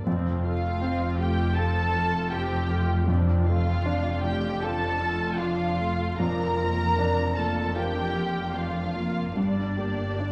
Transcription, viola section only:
0.06 F3 C4
0.44 A3 F4
0.82 F3 C4
1.19 A3 F4
1.57 F3 C4
1.95 A3 F4
2.33 F3 C4
2.70 A3 F4
3.07 F3 D4
3.47 A3 F4
3.85 F3 D4
4.23 A3 F4
4.61 F3 D4
5.01 A3 F4
5.38 F3 D4
5.79 A3 F4
6.18 F3 D4
6.56 A#3 F4
6.96 F3 D4
7.35 A#3 F4
7.75 F3 D4
8.14 A#3 F4
8.54 F3 D4
8.94 A#3 F4
9.36 G3 D4
9.77 A#3 G4
10.19 G3 D4

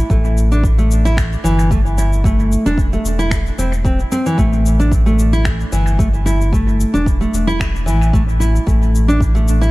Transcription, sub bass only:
0.10 A1
1.44 G1
2.66 E1
3.04 E1
3.58 E1
4.38 A1
5.72 G1
6.94 E1
7.33 E1
7.87 A1
8.67 A1

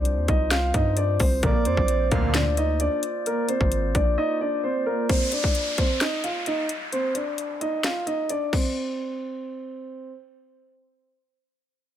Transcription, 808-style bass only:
Already playing: C2
0.17 D#2
0.28 C2
0.74 G2
1.20 C2
1.43 A#1
1.66 F2
1.77 A#1
2.12 D2
3.61 G#1
3.95 A#1

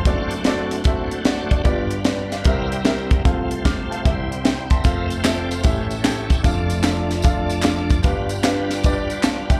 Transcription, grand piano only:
Already playing: A5 C6
0.06 F#1 F#2 C4 F#4 A4 D5
0.46 C4 F#4 A4 D5
0.85 C4 F#4 A4 E5
1.26 D5 F#5
1.52 D5
1.65 G1 G2 B3 F4 G4 D5
2.06 B4 D5
2.32 D5 F5
2.45 C2 C3 C4 G4 A#4 E5
2.85 C4 G4 A#4 E5
3.25 C2 C3 C4 F4 A4 F5
3.65 D6 F6
3.91 F5 A5
4.04 C2 C3 C4 E4 G4 E5
4.44 E5 G5
4.71 A5 C6
4.84 F1 F2 C4 F4 A4 F5
5.24 C4 F4 A4 E5
5.64 A1 A2 C#4 G4 A4 E5
6.03 C#4 G4 A4 G5
6.43 F1 F2 D4 F4 A4 F5
6.83 D4 F4 A4 F5
7.24 D4 F4 A4 F5
7.63 D4 F4 A4 F5
8.03 G1 G2 D4 G4 B4 F5
8.43 D4 G4 B4 F5
8.85 D4 G4 B4 D5
9.25 F5 A5
9.50 E5 G5

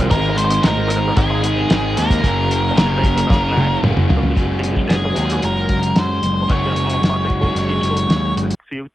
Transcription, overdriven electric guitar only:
Already playing: G#3
0.09 G#2 D#3 G#3 C4 D#4
0.36 G#3 C4 D#4
0.62 D#3 G#3 C4 D#4
1.16 G#2 D#3 G#3 C4 D#4
1.42 G#3 C4 D#4
1.69 D#3 G#3 C4 D#4
1.97 G#3 C4 D#4
2.21 F#2 C#3 F#3 A#3 C#4
2.49 F#3 A#3 C#4
2.75 C#3 F#3 A#3 C#4
3.28 F#2 C#3 F#3 A#3 C#4
3.55 F#3 A#3 C#4
3.82 C#3 F#3 A#3 C#4
4.08 F#3 A#3 C#4
4.35 F#3 G#3 C#4 F#4
5.15 F#3 G#3 C#4 F#4
6.48 F#3 G#3 C#4 F#4
7.28 F#3 G#3 C#4 F#4

